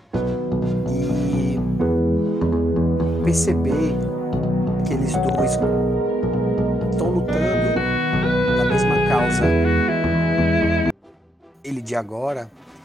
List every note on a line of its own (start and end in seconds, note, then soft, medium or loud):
0.13 0.31 B1 medium
0.13 1.79 D#3 medium
0.13 1.79 F#3 medium
0.13 1.77 B3 medium
0.13 5.58 B3 medium
0.13 1.77 D#4 medium
0.13 1.78 F#4 medium
0.13 1.78 B4 medium
0.52 0.59 B1 medium
0.62 0.79 B1 medium
0.86 1.03 B1 medium
1.09 1.27 B1 medium
1.33 1.50 B1 medium
1.57 1.74 B1 medium
1.79 2.15 E2 medium
1.79 3.70 E3 medium
1.79 3.70 G#3 medium
1.79 3.67 B3 medium
1.79 3.67 E4 medium
1.79 3.68 G#4 medium
1.79 3.68 B4 medium
2.41 2.49 E2 medium
2.52 2.69 E2 medium
2.76 2.93 E2 medium
3.00 3.17 E2 medium
3.24 3.41 E2 medium
3.48 3.65 E2 medium
3.70 4.06 B1 medium
3.70 5.61 D#3 medium
3.70 5.60 F#3 medium
3.70 5.10 B3 medium
3.70 5.11 D#4 medium
3.70 5.11 F#4 medium
3.70 5.12 B4 medium
4.33 4.40 B1 medium
4.43 4.60 B1 medium
4.67 4.84 B1 medium
4.91 5.08 B1 medium
5.14 5.32 B1 medium
5.14 5.37 C#5 soft
5.14 5.37 F#5 medium
5.38 5.55 B1 medium
5.38 5.62 A#4 soft
5.38 5.83 D#5 medium
5.61 5.96 B1 medium
5.61 7.74 G#3 medium
5.61 7.48 B3 medium
5.61 7.74 B3 medium
5.61 7.48 D#4 medium
5.61 7.49 G#4 medium
5.61 7.74 A#4 medium
5.61 7.49 A#4 medium
6.23 6.30 B1 medium
6.33 6.50 B1 medium
6.58 6.75 B1 medium
6.81 6.98 B1 medium
7.05 7.22 B1 medium
7.28 7.46 B1 medium
7.28 7.73 D#4 medium
7.52 7.69 A#1 medium
7.75 7.93 B1 loud
7.75 9.41 D#3 medium
7.75 9.41 F#3 medium
7.75 9.39 B3 medium
7.75 10.90 B3 medium
7.75 9.39 D#4 medium
7.75 8.25 F#4 loud
7.75 9.40 F#4 medium
7.75 9.40 B4 medium
8.13 8.21 B1 loud
8.24 8.41 B1 medium
8.24 8.72 B4 loud
8.48 8.65 B1 medium
8.70 8.88 B1 medium
8.70 9.20 G#4 loud
8.95 9.12 B1 medium
9.19 9.43 B1 medium
9.19 9.41 F#4 medium
9.42 9.77 E2 medium
9.42 10.90 E3 medium
9.42 10.90 G#3 medium
9.42 10.90 B3 medium
9.42 9.66 E4 medium
9.42 10.90 E4 medium
9.42 10.90 G#4 medium
9.42 10.90 B4 medium
9.65 9.90 F#4 medium
9.88 10.90 E4 loud
10.04 10.11 E2 medium
10.14 10.31 E2 medium
10.38 10.55 E2 medium
10.62 10.79 E2 loud
10.86 10.90 E2 medium